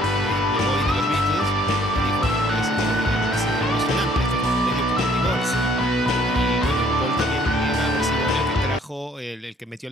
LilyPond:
<<
  \new Staff \with { instrumentName = "Lead electric guitar" } { \time 4/4 \key d \major \tempo 4 = 109 b'4 d''8 e''4 d''4 d''8 | e''8 fis''4 fis''8 g''8 d''4 d''8~ | d''4 e''8 fis''4 b'8 b'8 b'8 | d''4 fis''8 g''4 b'4 b'8 | }
  \new Staff \with { instrumentName = "Twelve-string acoustic guitar" } { \time 4/4 \key d \major r1 | r1 | r1 | <d g d' g' a'>16 d'8. <d g d' g' a'>8 <g d' g' a'>16 <d' g' a'>8 <d' g' a'>16 <g g' a'>8 <d g d' g' a'>8 <g g' a'>16 <d' g' a'>16 | }
  \new Staff \with { instrumentName = "Distorted electric guitar" } { \clef bass \time 4/4 \key d \major <g, d g>8 <g, d g>8 <g, d g>8 <g, d g>8 <g, d g>8 <g, d g>8 <g, d g>8 <g, d g>8 | <d, a, d>8 <d, a, d>8 <d, a, d>8 <d, a, d>8 <d, a, d>8 <d, a, d>8 <d, a, d>8 <b, fis b>8 | <b, fis b>8 <b, fis b>8 <b, fis b>8 <b, fis b>8 <b, fis b>8 <b, fis b>8 <b, fis b>8 <b, fis b>8 | <d, a, d>8 <d, a, d>8 <d, a, d>8 <d, a, d>8 <d, a, d>8 <d, a, d>8 <d, a, d>8 <g, d g>8 | }
  \new Staff \with { instrumentName = "Overdriven electric guitar" } { \clef bass \time 4/4 \key d \major <g, d g>8 <g, d g>8 <g, d g>8 <g, d g>8 <g, d g>8 <g, d g>8 <g, d g>8 <g, d g>8 | <d, a, d>8 <d, a, d>8 <d, a, d>8 <d, a, d>8 <d, a, d>8 <d, a, d>8 <d, a, d>8 <b, fis b>8 | <b, fis b>8 <b, fis b>8 <b, fis b>8 <b, fis b>8 <b, fis b>8 <b, fis b>8 <b, fis b>8 <b, fis b>8 | <d, a, d>8 <d, a, d>8 <d, a, d>8 <d, a, d>8 <d, a, d>8 <d, a, d>8 <d, a, d>8 <g, d g>8 | }
  \new Staff \with { instrumentName = "Picked electric bass" } { \clef bass \time 4/4 \key d \major g,,8 g,,8 g,,4 g,,8 g,,8 g,,8 g,,8 | a,,4 a,,8 a,,8 a,,8 a,,8 c,8 b,,8 | b,,8 b,,8 b,,4 b,,8 b,,8 b,,8 b,,8 | d,,4 d,,8 d,,8 d,,8 d,,8 d,,8 g,,8 | }
  \new DrumStaff \with { instrumentName = "Drums" } \drummode { \time 4/4 hho4 <hho sn>8 bd16 sn16 hho4 <hho sn>8 bd8 | <hho bd>4 <hho sn>8 bd16 sn16 hho4 <hho sn>8 bd8 | hho4 <hho sn>8 bd8 hho4 <hho sn>8 bd8 | <hho bd>4 <hho sn>8 bd8 hho4 <hho sn>8 bd8 | }
>>